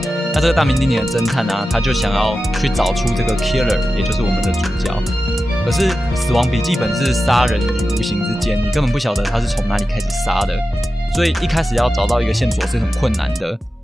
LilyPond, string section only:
\new Staff \with { instrumentName = "String section" } { \time 4/4 \key ees \minor \tempo 4 = 143 << { bes'1~ | bes'1~ | bes'1 | <f' bes'>1~ |
<f' bes'>1 | r1 | r1 | r1 | } \\ { <d bes>1 | <ees ges>1~ | <ees ges>1 | <d bes>1~ |
<d bes>1 | r1 | r1 | r1 | } >> }